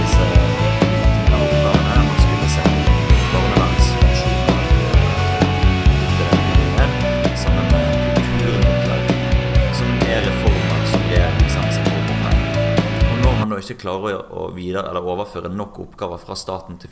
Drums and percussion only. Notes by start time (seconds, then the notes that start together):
0.12 kick, open hi-hat
0.35 kick, open hi-hat
0.59 open hi-hat
0.81 snare, open hi-hat
1.04 kick, open hi-hat
1.27 kick, open hi-hat
1.50 snare, open hi-hat
1.73 snare, open hi-hat
1.96 kick, snare, open hi-hat
2.19 kick, open hi-hat
2.42 open hi-hat
2.64 snare, open hi-hat
2.87 kick, open hi-hat
3.10 kick, crash
3.34 open hi-hat
3.56 snare, open hi-hat
3.79 kick, open hi-hat
4.02 kick, open hi-hat
4.25 open hi-hat
4.47 snare, open hi-hat
4.70 kick, open hi-hat
4.94 kick, open hi-hat
5.17 open hi-hat
5.40 snare, open hi-hat
5.62 kick, open hi-hat
5.85 kick, open hi-hat
6.09 open hi-hat
6.32 snare, open hi-hat
6.55 kick, open hi-hat
6.78 kick, ride
7.01 ride
7.24 snare, ride
7.47 kick, ride
7.70 kick, ride
7.93 ride
8.16 snare, ride
8.39 ride
8.52 snare
8.62 kick, ride
8.85 ride
9.08 snare, ride
9.21 snare
9.32 kick, ride
9.55 kick, ride
9.78 ride
10.01 snare, ride
10.24 ride
10.47 kick, crash
10.70 ride
10.93 snare, ride
11.06 snare
11.16 kick, ride
11.40 kick, ride
11.62 ride
11.85 snare, ride
12.08 ride
12.21 snare
12.31 kick, ride
12.54 ride
12.77 snare, ride
13.00 kick, ride
13.23 kick, ride